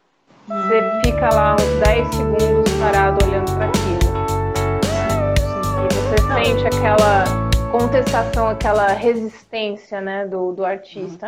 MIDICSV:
0, 0, Header, 1, 5, 480
1, 0, Start_track
1, 0, Key_signature, 2, "major"
1, 0, Tempo, 540541
1, 924, Time_signature, 4, 2, 24, 8
1, 9698, End_track
2, 0, Start_track
2, 0, Title_t, "Analog synth lead"
2, 0, Program_c, 0, 81
2, 445, Note_on_c, 0, 76, 107
2, 926, Note_on_c, 0, 74, 106
2, 939, Note_off_c, 0, 76, 0
2, 1407, Note_on_c, 0, 71, 100
2, 1420, Note_off_c, 0, 74, 0
2, 1885, Note_on_c, 0, 69, 99
2, 1899, Note_off_c, 0, 71, 0
2, 2365, Note_off_c, 0, 69, 0
2, 2370, Note_on_c, 0, 67, 94
2, 2848, Note_on_c, 0, 66, 95
2, 2862, Note_off_c, 0, 67, 0
2, 3261, Note_off_c, 0, 66, 0
2, 3267, Note_on_c, 0, 71, 68
2, 3332, Note_on_c, 0, 69, 101
2, 3345, Note_off_c, 0, 71, 0
2, 4285, Note_off_c, 0, 69, 0
2, 4291, Note_on_c, 0, 76, 93
2, 4734, Note_off_c, 0, 76, 0
2, 5254, Note_on_c, 0, 71, 88
2, 5369, Note_off_c, 0, 71, 0
2, 5376, Note_on_c, 0, 73, 84
2, 5428, Note_off_c, 0, 73, 0
2, 5491, Note_on_c, 0, 74, 93
2, 5735, Note_on_c, 0, 71, 97
2, 5749, Note_off_c, 0, 74, 0
2, 6215, Note_on_c, 0, 73, 91
2, 6229, Note_off_c, 0, 71, 0
2, 6690, Note_off_c, 0, 73, 0
2, 6696, Note_on_c, 0, 73, 99
2, 8095, Note_off_c, 0, 73, 0
2, 9698, End_track
3, 0, Start_track
3, 0, Title_t, "Tine electric piano"
3, 0, Program_c, 1, 4
3, 920, Note_on_c, 1, 57, 69
3, 924, Note_on_c, 1, 62, 61
3, 926, Note_on_c, 1, 64, 63
3, 929, Note_on_c, 1, 69, 74
3, 1098, Control_c, 1, 64, 127
3, 1158, Note_off_c, 1, 57, 0
3, 1160, Note_off_c, 1, 62, 0
3, 1161, Note_off_c, 1, 64, 0
3, 1163, Note_off_c, 1, 69, 0
3, 1278, Note_on_c, 1, 57, 65
3, 1280, Note_on_c, 1, 62, 59
3, 1284, Note_on_c, 1, 64, 57
3, 1288, Note_on_c, 1, 69, 71
3, 1596, Note_off_c, 1, 57, 0
3, 1597, Note_off_c, 1, 62, 0
3, 1599, Note_off_c, 1, 64, 0
3, 1600, Note_off_c, 1, 69, 0
3, 1758, Note_on_c, 1, 57, 61
3, 1763, Note_on_c, 1, 62, 56
3, 1764, Note_on_c, 1, 64, 61
3, 1768, Note_on_c, 1, 69, 67
3, 1997, Note_off_c, 1, 57, 0
3, 1999, Note_off_c, 1, 62, 0
3, 2000, Note_off_c, 1, 64, 0
3, 2002, Note_off_c, 1, 69, 0
3, 2119, Note_on_c, 1, 57, 64
3, 2122, Note_on_c, 1, 62, 62
3, 2125, Note_on_c, 1, 64, 58
3, 2129, Note_on_c, 1, 69, 73
3, 2357, Note_off_c, 1, 57, 0
3, 2359, Note_off_c, 1, 62, 0
3, 2361, Note_off_c, 1, 64, 0
3, 2363, Note_off_c, 1, 69, 0
3, 2479, Note_on_c, 1, 57, 68
3, 2484, Note_on_c, 1, 62, 64
3, 2488, Note_on_c, 1, 64, 62
3, 2490, Note_on_c, 1, 69, 71
3, 2718, Note_off_c, 1, 57, 0
3, 2720, Note_off_c, 1, 62, 0
3, 2722, Note_off_c, 1, 64, 0
3, 2723, Note_off_c, 1, 69, 0
3, 2839, Note_on_c, 1, 61, 68
3, 2842, Note_on_c, 1, 64, 62
3, 2845, Note_on_c, 1, 66, 62
3, 2849, Note_on_c, 1, 69, 78
3, 2858, Control_c, 1, 64, 0
3, 3005, Control_c, 1, 64, 127
3, 3077, Note_off_c, 1, 61, 0
3, 3079, Note_off_c, 1, 64, 0
3, 3081, Note_off_c, 1, 66, 0
3, 3082, Note_off_c, 1, 69, 0
3, 3201, Note_on_c, 1, 61, 66
3, 3204, Note_on_c, 1, 64, 59
3, 3208, Note_on_c, 1, 66, 62
3, 3212, Note_on_c, 1, 69, 74
3, 3517, Note_off_c, 1, 61, 0
3, 3518, Note_off_c, 1, 64, 0
3, 3520, Note_off_c, 1, 66, 0
3, 3523, Note_off_c, 1, 69, 0
3, 3678, Note_on_c, 1, 61, 65
3, 3681, Note_on_c, 1, 64, 58
3, 3685, Note_on_c, 1, 66, 55
3, 3689, Note_on_c, 1, 69, 75
3, 3917, Note_off_c, 1, 61, 0
3, 3919, Note_off_c, 1, 64, 0
3, 3921, Note_off_c, 1, 66, 0
3, 3922, Note_off_c, 1, 69, 0
3, 4036, Note_on_c, 1, 61, 82
3, 4040, Note_on_c, 1, 64, 74
3, 4043, Note_on_c, 1, 66, 74
3, 4048, Note_on_c, 1, 69, 93
3, 4276, Note_off_c, 1, 61, 0
3, 4278, Note_off_c, 1, 64, 0
3, 4279, Note_off_c, 1, 66, 0
3, 4282, Note_off_c, 1, 69, 0
3, 4397, Note_on_c, 1, 61, 66
3, 4400, Note_on_c, 1, 64, 63
3, 4404, Note_on_c, 1, 66, 63
3, 4407, Note_on_c, 1, 69, 74
3, 4516, Note_off_c, 1, 69, 0
3, 4516, Note_on_c, 1, 59, 75
3, 4519, Note_on_c, 1, 62, 67
3, 4521, Note_off_c, 1, 61, 0
3, 4522, Note_off_c, 1, 64, 0
3, 4522, Note_on_c, 1, 67, 64
3, 4524, Note_off_c, 1, 66, 0
3, 4527, Note_on_c, 1, 69, 75
3, 4538, Control_c, 1, 64, 0
3, 4690, Control_c, 1, 64, 127
3, 5000, Note_off_c, 1, 59, 0
3, 5002, Note_off_c, 1, 62, 0
3, 5003, Note_off_c, 1, 67, 0
3, 5006, Note_off_c, 1, 69, 0
3, 5117, Note_on_c, 1, 59, 67
3, 5122, Note_on_c, 1, 62, 63
3, 5123, Note_on_c, 1, 67, 59
3, 5130, Note_on_c, 1, 69, 76
3, 5435, Note_off_c, 1, 59, 0
3, 5437, Note_off_c, 1, 62, 0
3, 5438, Note_off_c, 1, 67, 0
3, 5441, Note_off_c, 1, 69, 0
3, 5595, Note_on_c, 1, 59, 65
3, 5599, Note_on_c, 1, 62, 59
3, 5603, Note_on_c, 1, 67, 61
3, 5606, Note_on_c, 1, 69, 70
3, 5835, Note_off_c, 1, 59, 0
3, 5837, Note_off_c, 1, 62, 0
3, 5839, Note_off_c, 1, 67, 0
3, 5841, Note_off_c, 1, 69, 0
3, 5956, Note_on_c, 1, 59, 68
3, 5961, Note_on_c, 1, 62, 60
3, 5964, Note_on_c, 1, 67, 61
3, 5968, Note_on_c, 1, 69, 75
3, 6196, Note_off_c, 1, 59, 0
3, 6198, Note_off_c, 1, 62, 0
3, 6200, Note_off_c, 1, 67, 0
3, 6202, Note_off_c, 1, 69, 0
3, 6318, Note_on_c, 1, 59, 69
3, 6320, Note_on_c, 1, 62, 61
3, 6323, Note_on_c, 1, 67, 63
3, 6328, Note_on_c, 1, 69, 74
3, 6437, Note_on_c, 1, 57, 70
3, 6438, Note_off_c, 1, 69, 0
3, 6440, Note_on_c, 1, 61, 68
3, 6441, Note_off_c, 1, 59, 0
3, 6442, Note_off_c, 1, 62, 0
3, 6444, Note_off_c, 1, 67, 0
3, 6444, Note_on_c, 1, 64, 66
3, 6448, Note_on_c, 1, 69, 78
3, 6457, Control_c, 1, 64, 0
3, 6589, Control_c, 1, 64, 127
3, 6921, Note_off_c, 1, 57, 0
3, 6922, Note_off_c, 1, 61, 0
3, 6924, Note_off_c, 1, 64, 0
3, 6927, Note_off_c, 1, 69, 0
3, 7033, Note_on_c, 1, 57, 63
3, 7039, Note_on_c, 1, 61, 60
3, 7041, Note_on_c, 1, 64, 64
3, 7044, Note_on_c, 1, 69, 73
3, 7353, Note_off_c, 1, 57, 0
3, 7356, Note_off_c, 1, 61, 0
3, 7357, Note_off_c, 1, 64, 0
3, 7359, Note_off_c, 1, 69, 0
3, 7514, Note_on_c, 1, 57, 78
3, 7518, Note_on_c, 1, 61, 69
3, 7523, Note_on_c, 1, 64, 72
3, 7525, Note_on_c, 1, 69, 84
3, 7755, Note_off_c, 1, 57, 0
3, 7757, Note_off_c, 1, 61, 0
3, 7759, Note_off_c, 1, 64, 0
3, 7760, Note_off_c, 1, 69, 0
3, 7875, Note_on_c, 1, 57, 74
3, 7878, Note_on_c, 1, 61, 75
3, 7881, Note_on_c, 1, 64, 75
3, 7884, Note_on_c, 1, 71, 84
3, 8115, Note_off_c, 1, 57, 0
3, 8117, Note_off_c, 1, 61, 0
3, 8118, Note_off_c, 1, 64, 0
3, 8120, Note_off_c, 1, 71, 0
3, 8120, Note_on_c, 1, 85, 66
3, 8236, Note_on_c, 1, 57, 78
3, 8241, Note_on_c, 1, 61, 73
3, 8244, Note_on_c, 1, 64, 73
3, 8246, Note_on_c, 1, 69, 87
3, 8345, Note_off_c, 1, 85, 0
3, 8364, Note_on_c, 1, 76, 64
3, 8476, Note_off_c, 1, 57, 0
3, 8478, Note_off_c, 1, 61, 0
3, 8480, Note_off_c, 1, 64, 0
3, 8481, Note_off_c, 1, 69, 0
3, 8587, Note_off_c, 1, 76, 0
3, 8617, Control_c, 1, 64, 0
3, 9698, End_track
4, 0, Start_track
4, 0, Title_t, "Fingered electric bass"
4, 0, Program_c, 2, 33
4, 925, Note_on_c, 2, 38, 99
4, 1097, Note_off_c, 2, 38, 0
4, 1165, Note_on_c, 2, 38, 84
4, 1338, Note_off_c, 2, 38, 0
4, 1405, Note_on_c, 2, 38, 95
4, 1577, Note_off_c, 2, 38, 0
4, 1644, Note_on_c, 2, 38, 85
4, 1817, Note_off_c, 2, 38, 0
4, 1886, Note_on_c, 2, 38, 98
4, 2058, Note_off_c, 2, 38, 0
4, 2124, Note_on_c, 2, 38, 88
4, 2297, Note_off_c, 2, 38, 0
4, 2366, Note_on_c, 2, 38, 86
4, 2538, Note_off_c, 2, 38, 0
4, 2605, Note_on_c, 2, 38, 93
4, 2778, Note_off_c, 2, 38, 0
4, 2843, Note_on_c, 2, 30, 93
4, 3016, Note_off_c, 2, 30, 0
4, 3084, Note_on_c, 2, 30, 92
4, 3257, Note_off_c, 2, 30, 0
4, 3325, Note_on_c, 2, 30, 92
4, 3498, Note_off_c, 2, 30, 0
4, 3563, Note_on_c, 2, 30, 84
4, 3736, Note_off_c, 2, 30, 0
4, 3804, Note_on_c, 2, 30, 96
4, 3977, Note_off_c, 2, 30, 0
4, 4043, Note_on_c, 2, 30, 87
4, 4217, Note_off_c, 2, 30, 0
4, 4283, Note_on_c, 2, 30, 95
4, 4456, Note_off_c, 2, 30, 0
4, 4523, Note_on_c, 2, 31, 92
4, 4869, Note_off_c, 2, 31, 0
4, 5003, Note_on_c, 2, 31, 83
4, 5176, Note_off_c, 2, 31, 0
4, 5242, Note_on_c, 2, 31, 93
4, 5416, Note_off_c, 2, 31, 0
4, 5482, Note_on_c, 2, 31, 93
4, 5656, Note_off_c, 2, 31, 0
4, 5723, Note_on_c, 2, 31, 92
4, 5896, Note_off_c, 2, 31, 0
4, 5963, Note_on_c, 2, 31, 92
4, 6136, Note_off_c, 2, 31, 0
4, 6204, Note_on_c, 2, 31, 92
4, 6377, Note_off_c, 2, 31, 0
4, 6444, Note_on_c, 2, 33, 90
4, 6790, Note_off_c, 2, 33, 0
4, 6923, Note_on_c, 2, 33, 86
4, 7096, Note_off_c, 2, 33, 0
4, 7164, Note_on_c, 2, 33, 100
4, 7337, Note_off_c, 2, 33, 0
4, 7402, Note_on_c, 2, 33, 84
4, 7576, Note_off_c, 2, 33, 0
4, 7645, Note_on_c, 2, 33, 92
4, 7818, Note_off_c, 2, 33, 0
4, 7882, Note_on_c, 2, 33, 84
4, 8056, Note_off_c, 2, 33, 0
4, 8120, Note_on_c, 2, 33, 89
4, 8294, Note_off_c, 2, 33, 0
4, 8360, Note_on_c, 2, 33, 95
4, 8534, Note_off_c, 2, 33, 0
4, 9698, End_track
5, 0, Start_track
5, 0, Title_t, "Drums"
5, 923, Note_on_c, 9, 42, 86
5, 924, Note_on_c, 9, 36, 97
5, 1012, Note_off_c, 9, 42, 0
5, 1013, Note_off_c, 9, 36, 0
5, 1164, Note_on_c, 9, 42, 64
5, 1253, Note_off_c, 9, 42, 0
5, 1404, Note_on_c, 9, 42, 77
5, 1405, Note_on_c, 9, 38, 86
5, 1493, Note_off_c, 9, 42, 0
5, 1494, Note_off_c, 9, 38, 0
5, 1644, Note_on_c, 9, 36, 87
5, 1646, Note_on_c, 9, 42, 67
5, 1732, Note_off_c, 9, 36, 0
5, 1735, Note_off_c, 9, 42, 0
5, 1882, Note_on_c, 9, 42, 80
5, 1971, Note_off_c, 9, 42, 0
5, 2126, Note_on_c, 9, 42, 78
5, 2215, Note_off_c, 9, 42, 0
5, 2364, Note_on_c, 9, 38, 99
5, 2365, Note_on_c, 9, 42, 83
5, 2453, Note_off_c, 9, 38, 0
5, 2454, Note_off_c, 9, 42, 0
5, 2604, Note_on_c, 9, 42, 61
5, 2693, Note_off_c, 9, 42, 0
5, 2843, Note_on_c, 9, 42, 84
5, 2844, Note_on_c, 9, 36, 98
5, 2932, Note_off_c, 9, 42, 0
5, 2933, Note_off_c, 9, 36, 0
5, 3081, Note_on_c, 9, 42, 61
5, 3170, Note_off_c, 9, 42, 0
5, 3321, Note_on_c, 9, 42, 78
5, 3322, Note_on_c, 9, 38, 93
5, 3410, Note_off_c, 9, 42, 0
5, 3411, Note_off_c, 9, 38, 0
5, 3562, Note_on_c, 9, 36, 87
5, 3565, Note_on_c, 9, 42, 67
5, 3651, Note_off_c, 9, 36, 0
5, 3654, Note_off_c, 9, 42, 0
5, 3803, Note_on_c, 9, 42, 77
5, 3892, Note_off_c, 9, 42, 0
5, 4046, Note_on_c, 9, 42, 79
5, 4135, Note_off_c, 9, 42, 0
5, 4286, Note_on_c, 9, 38, 101
5, 4286, Note_on_c, 9, 42, 84
5, 4374, Note_off_c, 9, 38, 0
5, 4375, Note_off_c, 9, 42, 0
5, 4524, Note_on_c, 9, 42, 64
5, 4613, Note_off_c, 9, 42, 0
5, 4764, Note_on_c, 9, 36, 103
5, 4764, Note_on_c, 9, 42, 89
5, 4852, Note_off_c, 9, 36, 0
5, 4853, Note_off_c, 9, 42, 0
5, 5002, Note_on_c, 9, 42, 63
5, 5091, Note_off_c, 9, 42, 0
5, 5243, Note_on_c, 9, 38, 87
5, 5243, Note_on_c, 9, 42, 81
5, 5331, Note_off_c, 9, 42, 0
5, 5332, Note_off_c, 9, 38, 0
5, 5482, Note_on_c, 9, 36, 90
5, 5484, Note_on_c, 9, 42, 65
5, 5571, Note_off_c, 9, 36, 0
5, 5573, Note_off_c, 9, 42, 0
5, 5722, Note_on_c, 9, 42, 74
5, 5810, Note_off_c, 9, 42, 0
5, 5964, Note_on_c, 9, 42, 81
5, 6053, Note_off_c, 9, 42, 0
5, 6202, Note_on_c, 9, 38, 101
5, 6203, Note_on_c, 9, 42, 86
5, 6291, Note_off_c, 9, 38, 0
5, 6292, Note_off_c, 9, 42, 0
5, 6444, Note_on_c, 9, 42, 62
5, 6532, Note_off_c, 9, 42, 0
5, 6681, Note_on_c, 9, 42, 89
5, 6682, Note_on_c, 9, 36, 107
5, 6770, Note_off_c, 9, 42, 0
5, 6771, Note_off_c, 9, 36, 0
5, 6922, Note_on_c, 9, 42, 64
5, 7010, Note_off_c, 9, 42, 0
5, 7162, Note_on_c, 9, 42, 80
5, 7163, Note_on_c, 9, 38, 89
5, 7251, Note_off_c, 9, 38, 0
5, 7251, Note_off_c, 9, 42, 0
5, 7401, Note_on_c, 9, 36, 82
5, 7403, Note_on_c, 9, 42, 66
5, 7490, Note_off_c, 9, 36, 0
5, 7491, Note_off_c, 9, 42, 0
5, 7641, Note_on_c, 9, 38, 48
5, 7644, Note_on_c, 9, 36, 84
5, 7730, Note_off_c, 9, 38, 0
5, 7733, Note_off_c, 9, 36, 0
5, 7761, Note_on_c, 9, 38, 49
5, 7850, Note_off_c, 9, 38, 0
5, 7881, Note_on_c, 9, 38, 61
5, 7969, Note_off_c, 9, 38, 0
5, 8001, Note_on_c, 9, 38, 56
5, 8089, Note_off_c, 9, 38, 0
5, 8121, Note_on_c, 9, 38, 72
5, 8209, Note_off_c, 9, 38, 0
5, 8242, Note_on_c, 9, 38, 67
5, 8331, Note_off_c, 9, 38, 0
5, 8362, Note_on_c, 9, 38, 85
5, 8451, Note_off_c, 9, 38, 0
5, 8482, Note_on_c, 9, 38, 84
5, 8571, Note_off_c, 9, 38, 0
5, 9698, End_track
0, 0, End_of_file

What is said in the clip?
Uhum. Você fica lá uns 10 segundos parado olhando para aquilo. Né? Sim, sim. E você Não. sente aquela contestação, aquela resistência né, do, do artista,